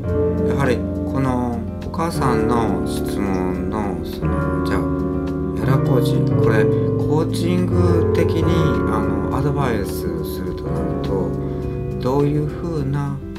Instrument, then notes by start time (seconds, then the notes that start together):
harp
Already playing: A#2 F3 C#4 G#4
0.03 F2
0.09 A3
0.14 D4
0.20 G4
2.15 D2
2.19 A3
2.25 C4
2.30 F4
4.22 D#2
4.26 F#3
4.32 C#4
4.37 F4
5.62 C3
5.67 D#3
5.73 D4
5.78 A#4
6.31 A2
6.36 G3
6.41 C4
6.46 B4
7.71 F#2
7.76 F#3
7.81 A3
7.87 G#4
8.42 D#2
8.47 F#3
8.52 C#4
8.57 F4
10.65 C#2
10.70 F#3
10.75 B3
10.81 D#4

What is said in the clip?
やはりこのお母さんの質問のそのじゃあやらコーチこれコーチング的にあのアドバイスするとなるとどういうふうな